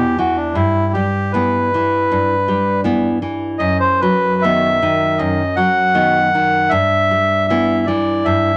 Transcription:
0.00 0.51 E2 medium
0.00 0.15 E3 soft
0.00 0.15 B3 soft
0.00 0.18 G4 medium
0.18 0.56 E3 soft
0.18 0.37 F#4 medium
0.36 0.55 D4 medium
0.54 2.06 G2 medium
0.54 0.92 E4 medium
0.93 1.57 G3 soft
0.93 1.32 G4 medium
1.32 1.69 E3 soft
1.32 1.69 B3 soft
1.32 2.81 B4 medium
1.74 2.34 E3 soft
2.12 3.56 G2 medium
2.48 3.06 G3 soft
2.84 3.17 E3 soft
2.84 3.18 B3 soft
3.22 3.60 E3 soft
3.58 5.16 F#2 medium
3.58 3.78 D#5 medium
3.80 4.01 C5 medium
4.01 4.67 F#3 soft
4.01 4.43 B4 medium
4.42 4.79 D#3 soft
4.42 4.79 B3 soft
4.42 5.19 E5 medium
4.82 5.42 D#3 soft
5.18 6.67 F#2 medium
5.18 5.56 D#5 medium
5.56 6.17 F#3 soft
5.56 6.71 F#5 medium
5.95 6.29 D#3 soft
5.95 6.29 B3 medium
6.35 6.72 D#3 soft
6.69 8.23 G2 medium
6.69 7.46 E5 medium
7.11 7.73 G3 soft
7.48 7.85 E3 soft
7.48 7.85 B3 soft
7.48 7.86 E5 medium
7.86 8.51 E3 soft
7.86 8.26 D5 medium
8.25 8.57 G2 soft
8.25 8.57 E5 medium

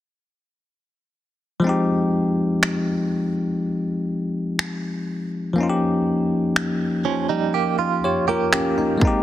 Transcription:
1.60 5.51 F3 medium
1.60 5.52 G#3 medium
1.64 5.53 C4 medium
1.64 5.55 D#4 medium
1.69 5.56 G4 medium
2.63 finger snap loud
4.59 finger snap loud
5.53 8.96 F3 medium
5.53 7.98 A#3 medium
5.58 8.00 C#4 medium
5.58 8.01 D#4 medium
5.63 5.67 F4 medium
5.70 8.04 G4 medium
6.56 finger snap loud
7.05 7.28 F3 medium
7.05 7.28 C#4 medium
7.29 7.53 G3 medium
7.29 7.53 D#4 medium
7.54 7.78 A#3 medium
7.54 7.77 G4 medium
7.79 8.25 F4 medium
8.04 8.27 G4 soft
8.04 8.27 C#5 medium
8.28 8.98 A#3 medium
8.28 8.52 F4 medium
8.28 8.98 G4 medium
8.28 8.52 A#4 medium
8.53 8.77 C#4 medium
8.53 8.76 G4 medium
8.53 finger snap loud
8.78 8.99 A#3 medium
8.78 9.04 D#4 medium
8.98 9.23 G#3 medium
8.98 9.23 A#3 medium
8.98 kick loud
9.03 9.23 C4 medium
9.03 9.23 D#4 medium
9.07 9.23 G4 medium

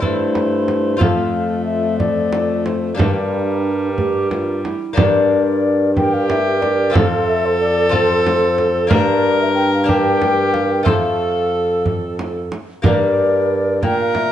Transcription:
0.00 1.03 G2 medium
0.00 0.97 G2 soft
0.00 1.00 A3 medium
0.00 0.96 C4 soft
0.00 0.97 E4 soft
0.00 1.02 E4 medium
0.00 0.98 A4 soft
0.00 0.99 C5 medium
0.00 frame drum soft
0.35 frame drum soft
0.68 frame drum soft
0.97 2.94 F2 soft
0.97 2.93 C4 soft
0.97 2.93 F4 soft
0.97 2.74 F4 medium
0.97 2.94 A4 soft
0.97 1.65 F5 medium
1.01 2.98 F2 medium
1.01 2.95 A3 medium
1.01 frame drum medium
1.65 1.98 E5 medium
1.98 2.67 D5 medium
1.98 frame drum soft
2.33 frame drum medium
2.65 2.98 C5 medium
2.65 frame drum soft
2.95 4.62 G2 medium
2.95 4.61 G2 soft
2.95 4.73 G3 medium
2.95 4.91 A#3 soft
2.95 4.92 D4 soft
2.95 3.89 D4 medium
2.95 4.93 G4 soft
2.95 4.61 A#4 medium
2.99 frame drum medium
3.98 4.29 G4 medium
3.98 frame drum soft
4.31 4.66 F4 medium
4.31 frame drum soft
4.64 4.97 E4 medium
4.64 frame drum soft
4.93 6.90 G2 soft
4.93 6.88 A#3 soft
4.93 6.89 D4 soft
4.93 6.90 G4 soft
4.93 5.92 D5 medium
4.97 6.96 G2 medium
4.97 5.92 A#4 medium
4.97 frame drum medium
5.96 6.98 G4 medium
5.96 6.98 A#4 medium
5.96 6.15 G5 loud
5.96 frame drum soft
6.14 6.29 F5 medium
6.30 6.63 E5 medium
6.30 frame drum medium
6.62 6.95 D5 medium
6.62 frame drum soft
6.90 8.86 F2 medium
6.90 7.87 C4 medium
6.90 7.88 F4 medium
6.90 7.89 A4 soft
6.94 8.91 F2 medium
6.94 8.90 A4 medium
6.94 7.94 A4 medium
6.94 7.27 F5 medium
6.94 frame drum medium
7.28 7.47 E5 loud
7.46 7.60 C5 medium
7.61 7.95 D5 medium
7.89 8.86 C4 medium
7.89 8.87 F4 medium
7.89 8.87 A4 medium
7.89 8.90 C5 loud
7.89 frame drum soft
7.94 8.93 A4 medium
8.27 frame drum medium
8.58 frame drum soft
8.87 10.83 G2 medium
8.87 9.83 A#3 medium
8.87 9.84 D4 medium
8.87 9.85 A#4 medium
8.87 9.38 D5 medium
8.87 frame drum medium
8.91 10.84 G2 medium
8.91 9.91 A#4 medium
8.91 9.62 A#4 medium
9.41 9.47 E5 medium
9.55 9.71 G5 loud
9.74 9.88 F5 medium
9.84 10.82 A#3 soft
9.84 10.83 D4 soft
9.84 10.83 A#4 soft
9.88 10.87 G4 medium
9.88 10.89 A#4 medium
9.88 10.55 G5 loud
9.88 frame drum soft
10.22 frame drum medium
10.54 10.73 F5 medium
10.54 frame drum soft
10.71 10.87 G5 medium
10.83 12.79 A3 soft
10.83 12.80 A4 soft
10.83 12.80 C5 soft
10.83 frame drum medium
10.87 12.50 F2 medium
10.87 12.49 F2 soft
10.87 12.53 A4 medium
10.87 12.33 A4 medium
10.87 11.85 F5 medium
11.86 frame drum soft
12.19 frame drum medium
12.52 frame drum soft
12.82 13.85 G2 medium
12.82 13.80 G2 medium
12.82 14.32 A#3 soft
12.82 14.32 G4 soft
12.82 14.32 A#4 soft
12.82 13.79 A#4 medium
12.82 13.80 D5 medium
12.82 frame drum medium
13.82 14.32 A#2 medium
13.82 14.32 A#4 medium
13.82 14.00 G5 loud
13.82 frame drum soft
14.00 14.17 F5 medium
14.15 14.32 E5 medium
14.15 frame drum medium

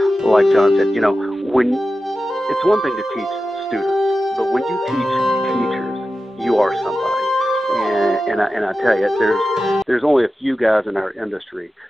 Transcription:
0.00 0.11 G4 medium
0.05 0.21 F4 medium
0.05 0.24 F4 medium
0.19 1.99 G3 soft
0.19 1.09 G4 medium
0.19 1.11 G4 medium
0.51 1.70 D4 soft
1.70 1.97 G4 medium
1.70 1.98 G5 medium
2.00 2.14 G4 medium
2.00 2.17 G5 medium
2.14 2.31 A#4 medium
2.14 2.31 A#5 medium
2.30 2.87 C5 medium
2.30 2.75 C6 loud
2.73 2.90 D6 medium
2.88 3.12 C5 medium
2.88 3.16 C6 medium
3.10 3.17 G4 medium
3.16 3.73 F4 medium
3.16 3.43 F5 medium
3.46 3.77 F5 medium
3.73 4.27 G4 medium
3.73 4.61 G5 loud
4.31 4.62 G4 medium
4.60 4.84 A#4 medium
4.60 4.91 A#5 medium
4.83 4.91 D5 medium
4.87 6.68 C3 medium
4.87 5.50 C5 medium
4.87 5.79 C6 loud
5.18 6.39 G3 soft
5.49 6.69 C4 soft
5.49 5.79 A#4 medium
6.39 6.67 G4 medium
6.39 6.67 G5 medium
6.68 6.75 G4 medium
6.68 6.84 G5 medium
6.74 6.86 G4 medium
6.74 6.79 A#4 medium
6.83 7.01 A#4 medium
6.83 6.97 A#5 medium
6.96 7.42 C6 loud
7.00 7.88 C5 loud
7.41 7.57 D6 medium
7.55 7.86 C6 loud
7.85 8.29 F4 medium
7.85 8.28 F5 medium
8.73 9.00 G4 medium
8.73 9.00 G5 medium
9.02 9.18 G4 medium
9.02 9.18 G5 medium
9.16 9.63 A#4 loud
9.16 9.32 A#5 loud
9.31 9.62 C6 loud
9.56 9.82 G3 medium
9.56 9.82 G5 loud
9.61 9.82 G4 medium

